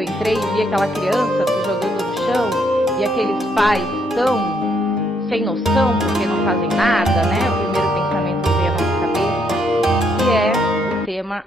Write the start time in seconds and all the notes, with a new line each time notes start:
0.07 G2 G4
0.25 G#4
0.35 C5
0.42 G3 A#3 D4 A#4
0.77 D3 D5
0.95 D#5
1.12 G3 A#3 D4 C5
1.47 A#2 D5
1.64 A#4
1.82 F3 A#3 D4 G#4
1.99 A#4
2.17 F2 C5
2.35 A#4
2.52 F3 A#3 D4 C5
2.87 C3 G#4
3.06 G4
3.22 G3 C4 D#4
3.40 G4
3.57 G2 G#4
3.75 G4
3.91 G3 C4 D#4
4.11 G#4
4.27 G#2 G4
4.61 G#3 C4 D#4
4.97 D#3
5.31 G#3 C4 D#4
5.66 G#2 D#4 A#4, darbuka dum
6.00 G#3 C4 D#4 F4 G#4
6.08 D#4 G4
6.15 F4 G#4
6.36 D#3, darbuka tek
6.70 G#3 C4 D4 F4, darbuka tek
6.89 darbuka tek
7.05 G2 D4 G4, darbuka dum
7.23 F4 G#4
7.33 F4 G#4
7.39 G3 A#3 D#4 G4 D5, darbuka tek
7.74 D3 G4 A#4, darbuka tek
8.11 G3 A#3 D4, darbuka tek
8.28 darbuka tek
8.44 D#3 G4 A#4, darbuka dum
8.78 A#3 D#4 F4 G#4 G5, darbuka tek
9.14 A#2 D#4 G4, darbuka tek
9.49 D#3 A#3 D4 F4 G4, darbuka tek
9.69 darbuka tek
9.83 G#2 D#4 G4, darbuka dum
10.01 F4 G#4, darbuka tek
10.19 G#3 C4 D#4 G#4 C5, darbuka tek
10.54 D#3 D#4 A#4, darbuka tek
10.90 G#3 C4 D#4, darbuka tek